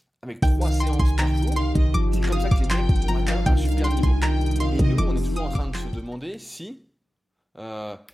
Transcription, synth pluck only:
0.43 G5
0.80 C6
0.99 C6
1.18 A#5
1.56 C6
1.94 D6
2.32 D#6
2.51 D6
2.70 C6
3.08 A#5
3.46 G5
3.84 C6
4.03 C6
4.22 A#5
4.60 C6
4.98 D6
5.36 D#6
5.55 D6
5.74 C6
6.12 A#5
6.31 G#5

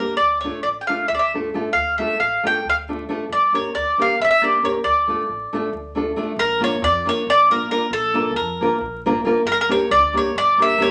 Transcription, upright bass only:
0.20 D2
0.64 A1
1.09 D2
1.74 D2
2.20 A1
2.65 D2
3.29 G1
3.75 D2
4.20 G1
4.85 D2
5.29 A1
5.73 D2
6.36 A#1
6.82 F2
7.27 A#1
7.91 A#1
8.37 F2
8.81 A#1
9.45 G1
9.91 D2
10.36 G1

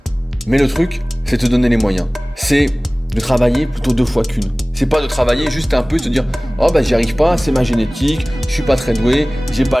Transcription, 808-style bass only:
0.06 E1
0.76 E1
1.28 E1
1.80 E1
2.67 E1
2.85 E1
3.55 E1
4.07 E1
4.59 E1
5.64 E1
6.34 E1
6.86 E1
7.38 E1
8.26 E1
8.43 E1
9.13 E1
9.65 E1

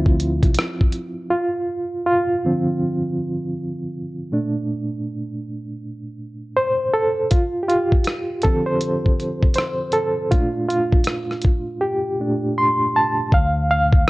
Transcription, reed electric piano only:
Already playing: F3 C4 E4 F4
1.30 F4
2.06 F4
2.45 D3 F3 C4
4.32 A#2 A3 D4
6.56 C5
6.93 A4
7.31 F4
7.63 G4
7.68 F4
8.43 D3 F3 C4 A4
8.66 C5
9.56 C5
9.93 A4
10.31 A#2 A3 D4 F4
10.68 F4
11.81 G4
12.20 A#2 A3 D4
12.58 C6
12.96 A5
13.34 F5
13.71 F5

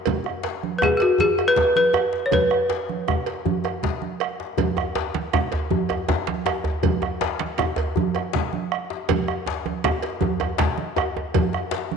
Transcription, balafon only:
0.78 B4
0.83 G#4
0.97 G#4
1.02 F#4
1.21 G#4
1.48 B4
1.77 B4
2.26 C#5
2.33 B4

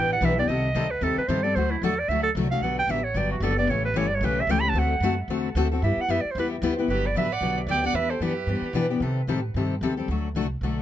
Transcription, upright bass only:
Already playing: A1
0.21 B1
0.48 C2
0.74 D2
1.01 D#2
1.17 muted upright bass stroke
1.28 G2
1.56 D2
1.82 E2
2.08 D2
2.35 C2
2.61 B1
2.87 A1
3.14 G1
3.40 F#1
3.67 A1
3.94 G1
4.21 B1
4.47 C#2
4.73 D2
5.00 F#2
5.28 E2
5.55 D2
5.82 G2
5.97 muted upright bass stroke
6.08 F#2
6.25 muted upright bass stroke
6.35 E2
6.62 D2
6.88 G1
7.15 A1
7.41 B1
7.67 D2
7.93 E2
8.20 F#2
8.47 G2
8.61 muted upright bass stroke
8.73 B2
9.00 C3
9.27 A2
9.54 G2
9.81 D#2
10.08 D2
10.35 C2
10.61 B1

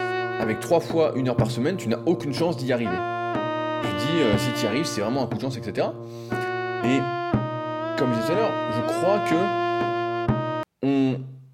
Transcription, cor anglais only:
Already playing: F#4
2.85 F4
2.91 F#4
2.98 F4
3.34 D#4
3.82 D4
6.31 F#4
6.81 F4
7.32 D#4
7.85 E4
8.00 D#4
8.15 E4
8.30 D#4
8.82 F4
10.28 D#4

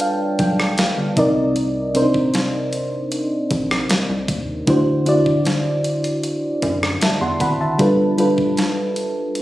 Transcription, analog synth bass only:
0.39 B1
0.98 G1
1.17 C2
2.14 A#1
3.51 A#1
4.09 C2
4.29 D#2
4.68 D2
6.63 F#2
7.21 E2
7.40 G#1
7.79 G1
8.38 B1

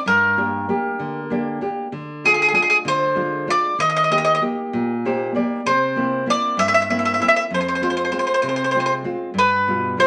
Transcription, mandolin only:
0.08 A#4
2.26 G#4
2.34 G#4
2.42 G#4
2.49 G#4
2.55 G#4
2.62 G#4
2.70 G#4
2.88 C5
3.50 D5
3.80 D#5
3.89 D#5
3.96 D#5
4.04 D#5
4.12 D#5
4.18 D#5
4.25 D#5
4.35 D#5
5.66 C5
6.30 D5
6.59 E5
6.68 E5
6.74 E5
6.82 E5
6.90 E5
6.99 E5
7.05 E5
7.14 E5
7.22 E5
7.28 E5
7.36 E5
7.54 C5
7.61 C5
7.68 C5
7.75 C5
7.83 C5
7.90 C5
7.97 C5
8.05 C5
8.12 C5
8.19 C5
8.27 C5
8.34 C5
8.42 C5
8.49 C5
8.56 C5
8.64 C5
8.71 C5
8.80 C5
8.86 C5
9.39 B4
10.00 C5

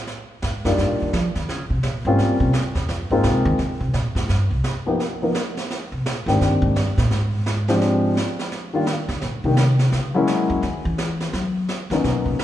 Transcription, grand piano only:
0.65 G3 A#3 D4 D#4 F4
2.06 G3 A#3 C4 C#4 F4
3.11 G#3 A#3 C4 D#4 F4
4.86 F3 A#3 B3 D#4 G4
5.22 F3 A#3 B3 D#4 A#4
6.27 D#3 A#3 C4 D4 G4
7.69 F3 G#3 C4 D4 G4
8.74 D#3 G3 A#3 D4 F4
9.45 D#3 G3 A#3 D4 G4
10.14 F#3 G#3 A#3 C#4 E4
11.91 F#3 A#3 B3 C#4 D#4

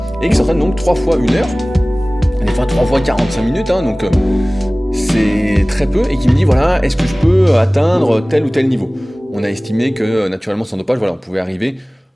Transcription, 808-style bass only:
Already playing: A1
0.32 G1
1.28 B1
1.75 G1
2.23 G1
4.13 G1
5.56 G1
6.28 G2
6.51 G1
7.23 G2

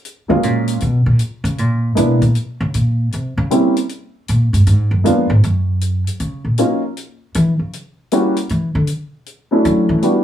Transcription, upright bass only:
0.30 C#3
0.44 A#2
0.82 B2
1.06 A#2
1.44 C#3
1.59 A#2
1.97 B2
2.22 A#2
2.60 C#3
2.75 A#2
3.13 C3
3.38 C#3
4.29 A#2
4.53 G2
4.67 G#2
4.91 F#2
5.05 F2
5.30 G#2
5.44 F#2
6.20 C#3
6.45 A#2
7.35 E3
7.59 C#3
8.50 E3
8.75 D3
9.65 F#3
9.89 E3

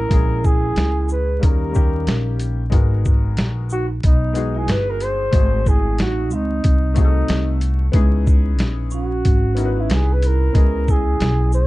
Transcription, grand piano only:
0.09 G#3 A#3 C#4 E4
0.13 G#4
1.39 G3 A#3 C#4 D#4
1.43 A#4
1.71 G3 A#3 C#4 D#4
1.75 G4
2.70 G#3 B3 D#4 F#4 A#4
4.33 G#3 B3 D#4 F#4
4.37 G#4
5.31 A3 C4 F#4 D#5
5.35 G#4
6.94 A3 C4 D#4 F#4 G#4
7.04 A4
7.92 B3 C#4 D#4 E4 G#4
9.55 B3 C#4 D#4 E4 A#4
9.65 B4
10.53 B3 C#4 E4 G#4 D#5

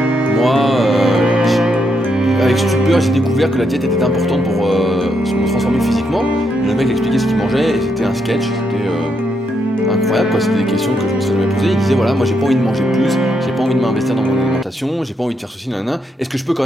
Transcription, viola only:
Already playing: D#3
0.55 F3
2.05 G3
3.54 F3
5.00 A#3
6.51 A3
7.99 G3
9.47 A3
10.96 G3
12.46 F3
13.95 D#3

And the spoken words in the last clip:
moi, j'ai avec stupeur, j'ai découvert que la diète était importante pour euh, me transformer physiquement. Le mec expliquait ce qu'il mangeait et c'était un sketch. C'était euh, incroyable, quoi. C'était des questions que je me serais jamais posées. Il disait voilà, moi j'ai pas envie de manger plus, j'ai pas envie de m'investir dans mon alimentation, j'ai pas envie de faire ceci, nan, Est-ce que je peux quand